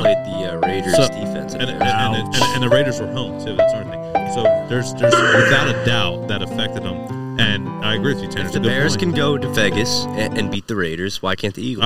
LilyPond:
<<
  \new Staff \with { instrumentName = "Five-string banjo" } { \time 6/8 \key c \major \tempo 4. = 68 e''4 g''8 e''4. | g''4 b''8 d''4. | e''4 g''8 e''4 d''8 | c''2 r4 |
r2. | r2. | }
  \new Staff \with { instrumentName = "Steel-string acoustic guitar" } { \clef bass \time 6/8 \key c \major << { r4 g8 c'8 g8 c'8 | r4 b8 d'8 b8 d'8 | r4 g2 | r4 bes8 c'8 bes8 c'8 |
r8 g4 g8 c'8 g8~ | g8 b4 b8 d'8 b8 | } \\ { c8 e2~ e8 | g,8 d2~ d8 | c8 e4 d8 c8 b,8 | bes,8 f2~ f8 |
c4 e2 | g,4 d2 | } >> }
>>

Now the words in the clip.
played the uh, Raiders So- defense. and, At and, and, and, and the Raiders were home too. That's another thing. So there's there's without a doubt that affected them. And I agree with you, Tanner. if It's the a good Bears point. can go to Vegas and, and beat the Raiders, why can't the Eagles?